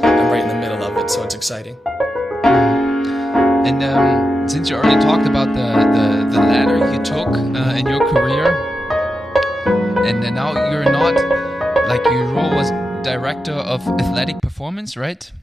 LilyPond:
\new Staff \with { instrumentName = "Grand piano" } { \time 4/4 \key ges \lydian \tempo 4 = 100 << { r4 r16 aes'16 bes'16 ces''8 r8. f''16 des''16 ces''16 aes'16~ | aes'16 r2. r8. | r2. ces''16 cis''8 ees''16~ | ees''16 r8. aes'16 bes'16 des''16 c''16 des''8. ees''8. des''8 |
ces''8 ces''4 ees''8 des''16 ces''16 des''16 des''8 ees''16 des''16 ces''16 | bes'16 aes'16 f'16 aes'4 r2 r16 | } \\ { <bes ces' ees' ges' aes'>4 r2. | <bes des' f' ges' g' aes'>4 r8 <bes des' f' ges' aes'>8 r8 <bes des' f' ges' aes'>4 r8 | <a cis' ees' f' gis'>4 r8 <a cis' ees' f' gis'>8 r8 <gis a cis' ees' f' gis'>4 r8 | <bes, aes des'>4. r2 r8 |
<aes, ges ces'>4. r8 <des f ces'>4. r8 | r8 <ges, f bes>4. r4 <ges, f bes>8 r8 | } >> }